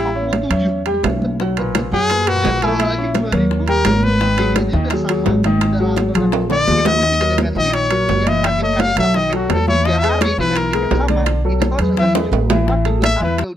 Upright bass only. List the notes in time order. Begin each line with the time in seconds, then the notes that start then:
Already playing: A1
0.50 E2
1.03 B1
1.92 F#2
2.44 A#1
3.32 D#2
3.85 G#1
4.73 D#2
5.26 G#1
6.14 A#1
6.67 D#2
7.55 A#1
8.09 F#1
8.96 B1
9.50 E2
10.38 B1
10.91 B1
11.78 E2
12.31 A1
13.20 E2